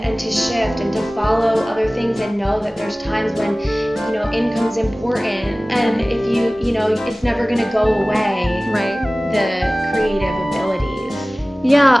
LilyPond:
<<
  \new Staff \with { instrumentName = "Clarinet" } { \time 2/4 \key c \major \tempo 4 = 100 r8 f'8 e'8 g'8 | a'8 f'8 a'8. r16 | r8 f'8 e'8 g'8 | a'8 c''8 d''8. r16 |
r8 f'8 e'8 d'8 | g'4. r8 | \key g \major d''8 g''8 a''8. b''16 | a''8 g''8 e''8. r16 |
g''8 g''8 b''8. c'''16~ | c'''8. r4 r16 | }
  \new Staff \with { instrumentName = "Accordion" } { \time 2/4 \key c \major r8 <a c' e'>8 r8 <a c' e'>8 | r8 <a c' f'>8 r8 <a c' f'>8 | r8 <a cis' e'>8 r8 <a cis' e'>8 | r8 <a d' f'>8 r8 <a d' f'>8 |
r8 <c' d' g'>8 r8 <b d' g'>8 | r8 <c' e' g'>8 r8 <c' e' g'>8 | \key g \major r8 <b d' g'>8 r8 <b d' g'>8 | r8 <a c' e'>8 r8 <a c' e'>8 |
r8 <g b e'>8 r8 <g b e'>8 | r8 <g c' ees'>8 r8 <g c' ees'>8 | }
  \new Staff \with { instrumentName = "Euphonium" } { \time 2/4 \key c \major c'2 | d'4. r8 | cis'2 | d'4 d'4 |
c'4 a4 | g4. r8 | \key g \major b2 | c'2 |
d'2 | c'4 ees'4 | }
  \new Staff \with { instrumentName = "Tuba" } { \clef bass \time 2/4 \key c \major a,,4 e,4 | a,,4 c,4 | a,,4 e,4 | d,4 d,4 |
g,,4 g,,4 | c,4 g,4 | \key g \major g,4 d,4 | a,4 e,4 |
e,4 d,4 | c,8 g,8 fis,8 ees,8 | }
  \new DrumStaff \with { instrumentName = "Drums" } \drummode { \time 2/4 bd8 <hhp sn>8 bd8 <hhp sn>8 | bd16 sn16 <hhp sn>8 bd8 <hhp sn>8 | bd16 sn16 <hhp sn>8 bd8 <hhp sn>8 | bd8 <hhp sn>8 bd8 <hhp sn>8 |
bd8 <hhp sn>8 bd8 <hhp sn>8 | bd8 <hhp sn>8 <bd sn>16 sn16 <hhp sn>16 sn16 | bd8 <hhp sn>8 bd8 <hhp sn>8 | bd16 sn16 <hhp sn>8 bd8 <hhp sn>8 |
bd16 sn16 <hhp sn>8 bd8 <hhp sn>16 sn16 | bd16 sn16 <hhp sn>8 bd8 <hhp sn>8 | }
>>